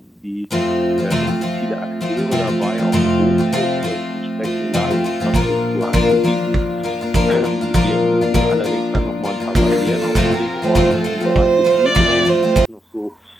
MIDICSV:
0, 0, Header, 1, 4, 480
1, 0, Start_track
1, 0, Key_signature, -1, "major"
1, 0, Tempo, 602410
1, 413, Time_signature, 4, 2, 24, 8
1, 10083, End_track
2, 0, Start_track
2, 0, Title_t, "Violin"
2, 0, Program_c, 0, 40
2, 7864, Note_on_c, 0, 69, 70
2, 8240, Note_on_c, 0, 70, 65
2, 8252, Note_off_c, 0, 69, 0
2, 8475, Note_on_c, 0, 72, 74
2, 8487, Note_off_c, 0, 70, 0
2, 8708, Note_off_c, 0, 72, 0
2, 8719, Note_on_c, 0, 69, 74
2, 8961, Note_on_c, 0, 72, 83
2, 8973, Note_off_c, 0, 69, 0
2, 9059, Note_off_c, 0, 72, 0
2, 9071, Note_on_c, 0, 72, 88
2, 9447, Note_on_c, 0, 74, 89
2, 9459, Note_off_c, 0, 72, 0
2, 9789, Note_on_c, 0, 72, 88
2, 9801, Note_off_c, 0, 74, 0
2, 10083, Note_off_c, 0, 72, 0
2, 10083, End_track
3, 0, Start_track
3, 0, Title_t, "Twelve-string acoustic guitar"
3, 0, Program_c, 1, 25
3, 403, Note_on_c, 1, 41, 67
3, 410, Note_on_c, 1, 53, 68
3, 412, Note_on_c, 1, 48, 75
3, 415, Note_on_c, 1, 57, 77
3, 415, Note_on_c, 1, 60, 77
3, 419, Note_on_c, 1, 65, 74
3, 770, Note_off_c, 1, 65, 0
3, 778, Note_off_c, 1, 60, 0
3, 779, Note_on_c, 1, 65, 47
3, 780, Note_off_c, 1, 41, 0
3, 783, Note_off_c, 1, 57, 0
3, 784, Note_off_c, 1, 48, 0
3, 784, Note_off_c, 1, 53, 0
3, 787, Note_on_c, 1, 60, 45
3, 793, Note_on_c, 1, 57, 36
3, 797, Note_on_c, 1, 53, 39
3, 876, Note_off_c, 1, 53, 0
3, 880, Note_on_c, 1, 41, 71
3, 881, Note_off_c, 1, 57, 0
3, 882, Note_off_c, 1, 65, 0
3, 883, Note_off_c, 1, 60, 0
3, 885, Note_on_c, 1, 53, 76
3, 887, Note_on_c, 1, 48, 72
3, 890, Note_on_c, 1, 57, 78
3, 892, Note_on_c, 1, 60, 72
3, 892, Note_on_c, 1, 65, 80
3, 1003, Note_off_c, 1, 65, 0
3, 1007, Note_off_c, 1, 60, 0
3, 1012, Note_on_c, 1, 65, 42
3, 1014, Note_off_c, 1, 57, 0
3, 1016, Note_on_c, 1, 60, 38
3, 1018, Note_off_c, 1, 41, 0
3, 1021, Note_off_c, 1, 53, 0
3, 1022, Note_off_c, 1, 48, 0
3, 1023, Note_on_c, 1, 57, 33
3, 1031, Note_on_c, 1, 53, 34
3, 1115, Note_off_c, 1, 53, 0
3, 1120, Note_off_c, 1, 57, 0
3, 1124, Note_off_c, 1, 60, 0
3, 1124, Note_on_c, 1, 53, 54
3, 1127, Note_off_c, 1, 65, 0
3, 1129, Note_on_c, 1, 57, 57
3, 1134, Note_on_c, 1, 60, 55
3, 1141, Note_on_c, 1, 65, 54
3, 1596, Note_off_c, 1, 53, 0
3, 1596, Note_off_c, 1, 57, 0
3, 1599, Note_on_c, 1, 53, 51
3, 1600, Note_off_c, 1, 60, 0
3, 1605, Note_on_c, 1, 57, 55
3, 1610, Note_on_c, 1, 60, 50
3, 1616, Note_off_c, 1, 65, 0
3, 1619, Note_on_c, 1, 65, 53
3, 1719, Note_off_c, 1, 65, 0
3, 1728, Note_on_c, 1, 65, 40
3, 1731, Note_off_c, 1, 60, 0
3, 1734, Note_off_c, 1, 57, 0
3, 1738, Note_off_c, 1, 53, 0
3, 1740, Note_on_c, 1, 60, 41
3, 1743, Note_on_c, 1, 57, 36
3, 1747, Note_on_c, 1, 53, 33
3, 1840, Note_off_c, 1, 53, 0
3, 1843, Note_off_c, 1, 57, 0
3, 1843, Note_off_c, 1, 60, 0
3, 1843, Note_on_c, 1, 41, 65
3, 1845, Note_off_c, 1, 65, 0
3, 1846, Note_on_c, 1, 48, 75
3, 1850, Note_on_c, 1, 53, 65
3, 1852, Note_on_c, 1, 60, 72
3, 1853, Note_on_c, 1, 57, 76
3, 1854, Note_on_c, 1, 65, 74
3, 1961, Note_off_c, 1, 65, 0
3, 1968, Note_off_c, 1, 60, 0
3, 1970, Note_on_c, 1, 65, 53
3, 1976, Note_off_c, 1, 57, 0
3, 1978, Note_on_c, 1, 60, 40
3, 1980, Note_off_c, 1, 41, 0
3, 1981, Note_off_c, 1, 48, 0
3, 1981, Note_off_c, 1, 53, 0
3, 1985, Note_on_c, 1, 57, 41
3, 1990, Note_on_c, 1, 53, 40
3, 2073, Note_off_c, 1, 53, 0
3, 2081, Note_off_c, 1, 57, 0
3, 2083, Note_on_c, 1, 53, 43
3, 2084, Note_off_c, 1, 60, 0
3, 2086, Note_off_c, 1, 65, 0
3, 2090, Note_on_c, 1, 57, 48
3, 2094, Note_on_c, 1, 60, 48
3, 2098, Note_on_c, 1, 65, 52
3, 2205, Note_off_c, 1, 65, 0
3, 2210, Note_off_c, 1, 60, 0
3, 2214, Note_on_c, 1, 65, 45
3, 2216, Note_off_c, 1, 57, 0
3, 2219, Note_on_c, 1, 60, 49
3, 2220, Note_off_c, 1, 53, 0
3, 2225, Note_on_c, 1, 57, 43
3, 2230, Note_on_c, 1, 53, 41
3, 2326, Note_off_c, 1, 57, 0
3, 2327, Note_off_c, 1, 53, 0
3, 2328, Note_off_c, 1, 65, 0
3, 2328, Note_on_c, 1, 41, 77
3, 2330, Note_off_c, 1, 60, 0
3, 2333, Note_on_c, 1, 48, 67
3, 2336, Note_on_c, 1, 53, 63
3, 2336, Note_on_c, 1, 57, 68
3, 2341, Note_on_c, 1, 65, 81
3, 2342, Note_on_c, 1, 60, 72
3, 2685, Note_off_c, 1, 65, 0
3, 2693, Note_off_c, 1, 60, 0
3, 2695, Note_on_c, 1, 65, 54
3, 2697, Note_off_c, 1, 57, 0
3, 2703, Note_off_c, 1, 41, 0
3, 2703, Note_on_c, 1, 60, 48
3, 2704, Note_off_c, 1, 53, 0
3, 2705, Note_off_c, 1, 48, 0
3, 2706, Note_on_c, 1, 57, 41
3, 2714, Note_on_c, 1, 53, 44
3, 2804, Note_off_c, 1, 53, 0
3, 2807, Note_off_c, 1, 57, 0
3, 2807, Note_off_c, 1, 60, 0
3, 2808, Note_off_c, 1, 65, 0
3, 2809, Note_on_c, 1, 41, 75
3, 2812, Note_on_c, 1, 48, 67
3, 2813, Note_on_c, 1, 53, 74
3, 2816, Note_on_c, 1, 57, 73
3, 2817, Note_on_c, 1, 60, 71
3, 2820, Note_on_c, 1, 65, 84
3, 3039, Note_off_c, 1, 53, 0
3, 3048, Note_on_c, 1, 53, 57
3, 3049, Note_off_c, 1, 57, 0
3, 3051, Note_off_c, 1, 41, 0
3, 3052, Note_off_c, 1, 48, 0
3, 3055, Note_off_c, 1, 60, 0
3, 3056, Note_off_c, 1, 65, 0
3, 3058, Note_on_c, 1, 57, 55
3, 3063, Note_on_c, 1, 60, 56
3, 3066, Note_on_c, 1, 65, 57
3, 3530, Note_off_c, 1, 57, 0
3, 3531, Note_off_c, 1, 53, 0
3, 3534, Note_on_c, 1, 53, 47
3, 3536, Note_off_c, 1, 60, 0
3, 3539, Note_on_c, 1, 57, 51
3, 3545, Note_off_c, 1, 65, 0
3, 3545, Note_on_c, 1, 60, 52
3, 3548, Note_on_c, 1, 65, 58
3, 3769, Note_off_c, 1, 53, 0
3, 3770, Note_off_c, 1, 57, 0
3, 3771, Note_off_c, 1, 60, 0
3, 3773, Note_on_c, 1, 41, 76
3, 3774, Note_off_c, 1, 65, 0
3, 3776, Note_on_c, 1, 48, 75
3, 3778, Note_on_c, 1, 53, 80
3, 3779, Note_on_c, 1, 57, 72
3, 3780, Note_on_c, 1, 60, 71
3, 3783, Note_on_c, 1, 65, 75
3, 3900, Note_off_c, 1, 65, 0
3, 3904, Note_off_c, 1, 60, 0
3, 3905, Note_off_c, 1, 41, 0
3, 3906, Note_off_c, 1, 48, 0
3, 3907, Note_off_c, 1, 53, 0
3, 3908, Note_off_c, 1, 57, 0
3, 3909, Note_on_c, 1, 65, 48
3, 3914, Note_on_c, 1, 60, 47
3, 3919, Note_on_c, 1, 57, 43
3, 3924, Note_on_c, 1, 53, 40
3, 4008, Note_off_c, 1, 53, 0
3, 4015, Note_off_c, 1, 65, 0
3, 4017, Note_off_c, 1, 57, 0
3, 4017, Note_off_c, 1, 60, 0
3, 4018, Note_on_c, 1, 53, 51
3, 4027, Note_on_c, 1, 57, 50
3, 4031, Note_on_c, 1, 60, 52
3, 4035, Note_on_c, 1, 65, 58
3, 4136, Note_off_c, 1, 65, 0
3, 4143, Note_off_c, 1, 60, 0
3, 4145, Note_on_c, 1, 65, 51
3, 4147, Note_off_c, 1, 53, 0
3, 4152, Note_off_c, 1, 57, 0
3, 4152, Note_on_c, 1, 60, 52
3, 4161, Note_on_c, 1, 53, 43
3, 4161, Note_on_c, 1, 57, 45
3, 4250, Note_off_c, 1, 53, 0
3, 4253, Note_off_c, 1, 65, 0
3, 4256, Note_off_c, 1, 60, 0
3, 4257, Note_on_c, 1, 46, 67
3, 4259, Note_on_c, 1, 53, 74
3, 4260, Note_off_c, 1, 57, 0
3, 4264, Note_on_c, 1, 58, 74
3, 4270, Note_on_c, 1, 62, 70
3, 4270, Note_on_c, 1, 65, 86
3, 4618, Note_off_c, 1, 65, 0
3, 4626, Note_off_c, 1, 46, 0
3, 4628, Note_off_c, 1, 53, 0
3, 4628, Note_on_c, 1, 65, 46
3, 4629, Note_off_c, 1, 62, 0
3, 4630, Note_off_c, 1, 58, 0
3, 4638, Note_on_c, 1, 62, 44
3, 4642, Note_on_c, 1, 58, 43
3, 4721, Note_off_c, 1, 58, 0
3, 4723, Note_off_c, 1, 62, 0
3, 4726, Note_on_c, 1, 53, 78
3, 4727, Note_off_c, 1, 65, 0
3, 4727, Note_on_c, 1, 46, 77
3, 4730, Note_on_c, 1, 58, 81
3, 4733, Note_on_c, 1, 62, 83
3, 4737, Note_on_c, 1, 65, 81
3, 4845, Note_off_c, 1, 65, 0
3, 4855, Note_on_c, 1, 65, 47
3, 4857, Note_off_c, 1, 62, 0
3, 4861, Note_off_c, 1, 46, 0
3, 4861, Note_off_c, 1, 53, 0
3, 4863, Note_off_c, 1, 58, 0
3, 4866, Note_on_c, 1, 62, 35
3, 4871, Note_on_c, 1, 58, 36
3, 4965, Note_off_c, 1, 58, 0
3, 4967, Note_off_c, 1, 65, 0
3, 4969, Note_on_c, 1, 53, 52
3, 4971, Note_off_c, 1, 62, 0
3, 4975, Note_on_c, 1, 58, 59
3, 4980, Note_on_c, 1, 62, 59
3, 4989, Note_on_c, 1, 65, 54
3, 5442, Note_off_c, 1, 53, 0
3, 5442, Note_off_c, 1, 58, 0
3, 5446, Note_on_c, 1, 53, 46
3, 5448, Note_off_c, 1, 62, 0
3, 5451, Note_on_c, 1, 58, 47
3, 5458, Note_on_c, 1, 62, 53
3, 5459, Note_off_c, 1, 65, 0
3, 5463, Note_on_c, 1, 65, 62
3, 5576, Note_off_c, 1, 65, 0
3, 5580, Note_off_c, 1, 53, 0
3, 5583, Note_off_c, 1, 58, 0
3, 5586, Note_off_c, 1, 62, 0
3, 5586, Note_on_c, 1, 65, 41
3, 5595, Note_on_c, 1, 62, 40
3, 5603, Note_on_c, 1, 58, 32
3, 5688, Note_off_c, 1, 58, 0
3, 5691, Note_off_c, 1, 62, 0
3, 5691, Note_on_c, 1, 46, 68
3, 5692, Note_off_c, 1, 65, 0
3, 5693, Note_on_c, 1, 53, 70
3, 5697, Note_on_c, 1, 58, 69
3, 5700, Note_on_c, 1, 62, 84
3, 5702, Note_on_c, 1, 65, 81
3, 5815, Note_off_c, 1, 65, 0
3, 5823, Note_off_c, 1, 46, 0
3, 5823, Note_off_c, 1, 62, 0
3, 5824, Note_off_c, 1, 53, 0
3, 5824, Note_on_c, 1, 65, 49
3, 5826, Note_off_c, 1, 58, 0
3, 5832, Note_on_c, 1, 62, 47
3, 5841, Note_on_c, 1, 58, 45
3, 5926, Note_off_c, 1, 58, 0
3, 5927, Note_on_c, 1, 53, 52
3, 5932, Note_off_c, 1, 62, 0
3, 5932, Note_off_c, 1, 65, 0
3, 5936, Note_on_c, 1, 58, 47
3, 5941, Note_on_c, 1, 62, 52
3, 5945, Note_on_c, 1, 65, 55
3, 6055, Note_off_c, 1, 65, 0
3, 6061, Note_off_c, 1, 53, 0
3, 6064, Note_off_c, 1, 62, 0
3, 6064, Note_on_c, 1, 65, 50
3, 6065, Note_off_c, 1, 58, 0
3, 6073, Note_on_c, 1, 62, 41
3, 6081, Note_on_c, 1, 58, 43
3, 6165, Note_off_c, 1, 58, 0
3, 6166, Note_off_c, 1, 62, 0
3, 6166, Note_on_c, 1, 46, 66
3, 6169, Note_on_c, 1, 53, 82
3, 6172, Note_off_c, 1, 65, 0
3, 6174, Note_on_c, 1, 58, 75
3, 6176, Note_on_c, 1, 62, 87
3, 6180, Note_on_c, 1, 65, 78
3, 6534, Note_off_c, 1, 65, 0
3, 6540, Note_off_c, 1, 46, 0
3, 6542, Note_off_c, 1, 53, 0
3, 6543, Note_off_c, 1, 62, 0
3, 6544, Note_off_c, 1, 58, 0
3, 6544, Note_on_c, 1, 65, 47
3, 6552, Note_on_c, 1, 62, 46
3, 6562, Note_on_c, 1, 58, 38
3, 6643, Note_off_c, 1, 62, 0
3, 6645, Note_off_c, 1, 58, 0
3, 6646, Note_on_c, 1, 46, 76
3, 6647, Note_off_c, 1, 65, 0
3, 6649, Note_on_c, 1, 53, 71
3, 6652, Note_on_c, 1, 62, 81
3, 6655, Note_on_c, 1, 58, 76
3, 6657, Note_on_c, 1, 65, 79
3, 6764, Note_off_c, 1, 65, 0
3, 6773, Note_off_c, 1, 62, 0
3, 6773, Note_on_c, 1, 65, 36
3, 6780, Note_off_c, 1, 46, 0
3, 6782, Note_off_c, 1, 53, 0
3, 6782, Note_on_c, 1, 62, 37
3, 6783, Note_off_c, 1, 58, 0
3, 6792, Note_on_c, 1, 58, 32
3, 6878, Note_off_c, 1, 58, 0
3, 6883, Note_on_c, 1, 53, 54
3, 6885, Note_off_c, 1, 62, 0
3, 6886, Note_off_c, 1, 65, 0
3, 6888, Note_on_c, 1, 58, 55
3, 6895, Note_on_c, 1, 62, 61
3, 6899, Note_on_c, 1, 65, 69
3, 7356, Note_off_c, 1, 53, 0
3, 7359, Note_off_c, 1, 58, 0
3, 7359, Note_on_c, 1, 53, 47
3, 7363, Note_off_c, 1, 62, 0
3, 7368, Note_on_c, 1, 58, 49
3, 7373, Note_off_c, 1, 65, 0
3, 7373, Note_on_c, 1, 62, 50
3, 7376, Note_on_c, 1, 65, 51
3, 7481, Note_off_c, 1, 65, 0
3, 7490, Note_on_c, 1, 65, 43
3, 7492, Note_off_c, 1, 62, 0
3, 7497, Note_off_c, 1, 53, 0
3, 7501, Note_off_c, 1, 58, 0
3, 7502, Note_on_c, 1, 62, 40
3, 7509, Note_on_c, 1, 58, 32
3, 7604, Note_off_c, 1, 65, 0
3, 7609, Note_off_c, 1, 58, 0
3, 7610, Note_off_c, 1, 62, 0
3, 7611, Note_on_c, 1, 46, 65
3, 7615, Note_on_c, 1, 53, 75
3, 7619, Note_on_c, 1, 58, 78
3, 7620, Note_on_c, 1, 62, 77
3, 7623, Note_on_c, 1, 65, 73
3, 7730, Note_off_c, 1, 65, 0
3, 7740, Note_on_c, 1, 65, 45
3, 7741, Note_off_c, 1, 62, 0
3, 7742, Note_off_c, 1, 46, 0
3, 7745, Note_off_c, 1, 53, 0
3, 7746, Note_off_c, 1, 58, 0
3, 7751, Note_on_c, 1, 62, 44
3, 7758, Note_on_c, 1, 58, 41
3, 7849, Note_off_c, 1, 65, 0
3, 7850, Note_off_c, 1, 58, 0
3, 7850, Note_on_c, 1, 53, 51
3, 7854, Note_off_c, 1, 62, 0
3, 7859, Note_on_c, 1, 58, 55
3, 7865, Note_on_c, 1, 62, 45
3, 7868, Note_on_c, 1, 65, 52
3, 7973, Note_off_c, 1, 65, 0
3, 7982, Note_off_c, 1, 53, 0
3, 7982, Note_on_c, 1, 65, 51
3, 7986, Note_off_c, 1, 62, 0
3, 7987, Note_off_c, 1, 58, 0
3, 7995, Note_on_c, 1, 62, 45
3, 8002, Note_on_c, 1, 58, 37
3, 8088, Note_on_c, 1, 41, 66
3, 8090, Note_off_c, 1, 65, 0
3, 8095, Note_off_c, 1, 58, 0
3, 8095, Note_on_c, 1, 48, 75
3, 8095, Note_on_c, 1, 53, 70
3, 8097, Note_off_c, 1, 62, 0
3, 8098, Note_on_c, 1, 57, 73
3, 8100, Note_on_c, 1, 60, 69
3, 8101, Note_on_c, 1, 65, 80
3, 8210, Note_off_c, 1, 65, 0
3, 8218, Note_off_c, 1, 60, 0
3, 8219, Note_on_c, 1, 65, 41
3, 8221, Note_off_c, 1, 41, 0
3, 8224, Note_off_c, 1, 48, 0
3, 8225, Note_off_c, 1, 53, 0
3, 8226, Note_off_c, 1, 57, 0
3, 8227, Note_on_c, 1, 60, 42
3, 8239, Note_on_c, 1, 53, 35
3, 8453, Note_off_c, 1, 65, 0
3, 8462, Note_off_c, 1, 60, 0
3, 8462, Note_on_c, 1, 65, 45
3, 8470, Note_off_c, 1, 53, 0
3, 8471, Note_on_c, 1, 60, 45
3, 8477, Note_on_c, 1, 57, 43
3, 8483, Note_on_c, 1, 53, 35
3, 8562, Note_off_c, 1, 53, 0
3, 8563, Note_off_c, 1, 57, 0
3, 8564, Note_on_c, 1, 41, 59
3, 8567, Note_off_c, 1, 65, 0
3, 8568, Note_off_c, 1, 60, 0
3, 8570, Note_on_c, 1, 48, 71
3, 8571, Note_on_c, 1, 53, 74
3, 8572, Note_on_c, 1, 57, 68
3, 8577, Note_on_c, 1, 65, 74
3, 8578, Note_on_c, 1, 60, 67
3, 8680, Note_off_c, 1, 65, 0
3, 8686, Note_off_c, 1, 60, 0
3, 8689, Note_on_c, 1, 65, 36
3, 8695, Note_off_c, 1, 53, 0
3, 8695, Note_off_c, 1, 57, 0
3, 8696, Note_on_c, 1, 60, 36
3, 8699, Note_off_c, 1, 41, 0
3, 8702, Note_off_c, 1, 48, 0
3, 8704, Note_on_c, 1, 53, 33
3, 8705, Note_on_c, 1, 57, 30
3, 8788, Note_off_c, 1, 53, 0
3, 8791, Note_off_c, 1, 57, 0
3, 8797, Note_off_c, 1, 60, 0
3, 8797, Note_on_c, 1, 53, 53
3, 8801, Note_on_c, 1, 57, 61
3, 8803, Note_off_c, 1, 65, 0
3, 8806, Note_on_c, 1, 60, 47
3, 8812, Note_on_c, 1, 65, 54
3, 8918, Note_off_c, 1, 65, 0
3, 8922, Note_off_c, 1, 60, 0
3, 8928, Note_on_c, 1, 65, 43
3, 8932, Note_off_c, 1, 57, 0
3, 8932, Note_on_c, 1, 60, 43
3, 8935, Note_off_c, 1, 53, 0
3, 8941, Note_on_c, 1, 57, 39
3, 8945, Note_on_c, 1, 53, 34
3, 9268, Note_off_c, 1, 53, 0
3, 9271, Note_off_c, 1, 57, 0
3, 9277, Note_on_c, 1, 53, 43
3, 9281, Note_off_c, 1, 60, 0
3, 9281, Note_on_c, 1, 57, 46
3, 9282, Note_off_c, 1, 65, 0
3, 9290, Note_on_c, 1, 60, 50
3, 9294, Note_on_c, 1, 65, 60
3, 9515, Note_off_c, 1, 53, 0
3, 9517, Note_off_c, 1, 57, 0
3, 9520, Note_off_c, 1, 60, 0
3, 9520, Note_off_c, 1, 65, 0
3, 9520, Note_on_c, 1, 41, 72
3, 9521, Note_on_c, 1, 48, 65
3, 9525, Note_on_c, 1, 53, 63
3, 9527, Note_on_c, 1, 57, 71
3, 9530, Note_on_c, 1, 60, 71
3, 9530, Note_on_c, 1, 65, 64
3, 9751, Note_off_c, 1, 53, 0
3, 9759, Note_off_c, 1, 57, 0
3, 9760, Note_on_c, 1, 53, 49
3, 9762, Note_off_c, 1, 60, 0
3, 9764, Note_off_c, 1, 41, 0
3, 9765, Note_off_c, 1, 48, 0
3, 9769, Note_off_c, 1, 65, 0
3, 9769, Note_on_c, 1, 57, 52
3, 9772, Note_on_c, 1, 60, 53
3, 9779, Note_on_c, 1, 65, 52
3, 9892, Note_off_c, 1, 65, 0
3, 9897, Note_off_c, 1, 53, 0
3, 9899, Note_off_c, 1, 60, 0
3, 9901, Note_off_c, 1, 57, 0
3, 9901, Note_on_c, 1, 65, 44
3, 9909, Note_on_c, 1, 60, 42
3, 9913, Note_on_c, 1, 57, 38
3, 9918, Note_on_c, 1, 53, 38
3, 10002, Note_off_c, 1, 53, 0
3, 10004, Note_off_c, 1, 57, 0
3, 10005, Note_off_c, 1, 60, 0
3, 10005, Note_on_c, 1, 41, 64
3, 10007, Note_on_c, 1, 48, 69
3, 10009, Note_off_c, 1, 65, 0
3, 10012, Note_on_c, 1, 53, 71
3, 10014, Note_on_c, 1, 57, 80
3, 10015, Note_on_c, 1, 60, 76
3, 10018, Note_on_c, 1, 65, 78
3, 10083, Note_off_c, 1, 41, 0
3, 10083, Note_off_c, 1, 48, 0
3, 10083, Note_off_c, 1, 53, 0
3, 10083, Note_off_c, 1, 57, 0
3, 10083, Note_off_c, 1, 60, 0
3, 10083, Note_off_c, 1, 65, 0
3, 10083, End_track
4, 0, Start_track
4, 0, Title_t, "Drums"
4, 4253, Note_on_c, 9, 36, 83
4, 4332, Note_off_c, 9, 36, 0
4, 4732, Note_on_c, 9, 36, 89
4, 4811, Note_off_c, 9, 36, 0
4, 5213, Note_on_c, 9, 36, 86
4, 5293, Note_off_c, 9, 36, 0
4, 5691, Note_on_c, 9, 36, 93
4, 5771, Note_off_c, 9, 36, 0
4, 6170, Note_on_c, 9, 36, 90
4, 6250, Note_off_c, 9, 36, 0
4, 6648, Note_on_c, 9, 36, 88
4, 6728, Note_off_c, 9, 36, 0
4, 7130, Note_on_c, 9, 36, 82
4, 7210, Note_off_c, 9, 36, 0
4, 7610, Note_on_c, 9, 36, 99
4, 7690, Note_off_c, 9, 36, 0
4, 8090, Note_on_c, 9, 36, 84
4, 8090, Note_on_c, 9, 49, 76
4, 8169, Note_off_c, 9, 36, 0
4, 8170, Note_off_c, 9, 49, 0
4, 8568, Note_on_c, 9, 36, 84
4, 8648, Note_off_c, 9, 36, 0
4, 9050, Note_on_c, 9, 36, 90
4, 9130, Note_off_c, 9, 36, 0
4, 9530, Note_on_c, 9, 36, 90
4, 9610, Note_off_c, 9, 36, 0
4, 10008, Note_on_c, 9, 36, 90
4, 10083, Note_off_c, 9, 36, 0
4, 10083, End_track
0, 0, End_of_file